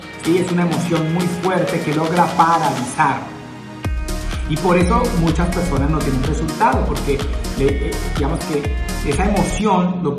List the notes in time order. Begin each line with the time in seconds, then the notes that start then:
Already playing: D#2 B2 G#3 D#4, riser
0.00 D#4 A#4 A#5, kick, clap, closed hi-hat, maracas
0.13 D#4, closed hi-hat
0.24 D#3 A#3 B3 D#4 G#4, clap, open hi-hat, maracas
0.37 closed hi-hat, maracas
0.49 D#4, kick, clap, closed hi-hat, maracas
0.61 D#4, closed hi-hat
0.72 D#3 A#3 B3 G#4 D#5, clap, open hi-hat, maracas
0.85 C#4, closed hi-hat, maracas
0.96 G#4 D#5, kick, clap, closed hi-hat, maracas
1.09 closed hi-hat
1.20 D#3 A#3 B3 G#4, clap, open hi-hat, maracas
1.33 closed hi-hat, maracas
1.45 D#4, kick, clap, closed hi-hat, maracas
1.57 D#5, closed hi-hat
1.69 D#3 A#3 B3 G#4 A#4, clap, open hi-hat, maracas
1.81 D#5, closed hi-hat, maracas
1.93 D#4, kick, clap, closed hi-hat, maracas
2.05 D#4, clap, closed hi-hat
2.17 D#3 A#3 B3 D#4 G#4 B4, clap, open hi-hat, maracas
2.29 clap, closed hi-hat, maracas
2.40 D#4, kick, clap, closed hi-hat, maracas
2.53 D#4, clap, closed hi-hat
2.64 D#3 A#3 B3 G#4 D#5, clap, open hi-hat, maracas
2.77 C#4, clap, closed hi-hat, maracas
3.84 D#3 F#3 A#3 D#4 F#4 F5, kick, closed hi-hat, ride, impact, maracas
3.97 D#4, closed hi-hat
4.08 D#1 F#3 D#4 F4, open hi-hat, ride, maracas
4.21 closed hi-hat, maracas
4.32 D#4, kick, clap, closed hi-hat, ride, maracas
4.45 A#1 D#4, closed hi-hat
4.56 F#3 D#4 F4 D#5, open hi-hat, ride, maracas
4.69 C#4, cross-stick, closed hi-hat, maracas
4.80 C#4 D#5, kick, closed hi-hat, ride, maracas
4.93 D#1, closed hi-hat
5.04 F#3 D#4 F4 G#4, open hi-hat, ride, maracas
5.17 closed hi-hat, maracas
5.28 D#1 D#4, kick, clap, closed hi-hat, ride
5.41 D#5, closed hi-hat
5.52 F#3 C#4 D#4 F4, open hi-hat, ride, maracas
5.65 D#1 D#5, closed hi-hat, maracas
5.77 D#4, kick, closed hi-hat, ride, maracas
5.89 D#4, closed hi-hat
6.00 D#1 F#3 A#3 D#4 F4, open hi-hat, ride, maracas
6.12 closed hi-hat, maracas
6.25 D#4, kick, clap, closed hi-hat, maracas
6.37 A#1 D#4, closed hi-hat
6.48 F#3 D#4 F4 D#5, open hi-hat, ride, maracas
6.61 C#4, cross-stick, closed hi-hat, maracas
6.72 D#5, kick, closed hi-hat, ride, maracas
6.85 D#1, closed hi-hat
6.96 F#3 D#4 F4 G#4, clap, open hi-hat, ride, maracas
7.09 closed hi-hat, maracas
7.21 D#1 D#4, kick, clap, closed hi-hat, ride, maracas
7.33 D#5, cross-stick, closed hi-hat
7.44 F#3 D#4 F4, open hi-hat, ride, maracas
7.57 D#1 D#5, closed hi-hat, maracas
7.68 D#4 F#4 G#4, kick, closed hi-hat, ride, maracas
7.81 D#4, closed hi-hat
7.92 D#1 F#3 D#4 F4, open hi-hat, ride, maracas
8.05 closed hi-hat, maracas
8.16 D#4, kick, clap, closed hi-hat, ride, maracas
8.29 A#1 D#4, closed hi-hat
8.40 F#3 D#4 F4 D#5, open hi-hat, ride, maracas
8.53 C#4, cross-stick, closed hi-hat, maracas
8.64 F4 D#5, kick, closed hi-hat, ride, maracas
8.77 D#1, closed hi-hat
8.88 F#3 D#4 F4 G#4, open hi-hat, ride, maracas
9.01 closed hi-hat, maracas
9.13 D#1 D#4, kick, clap, closed hi-hat, maracas
9.25 D#5, closed hi-hat
9.36 F#3 D#4 F4 F#4, open hi-hat, ride, maracas
9.49 D#1 D#5, closed hi-hat, maracas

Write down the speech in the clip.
sí, es una emoción muy fuerte que logra paralizar. Y por eso muchas personas no tienen resultado, porque eh, digamos que esa emoción lo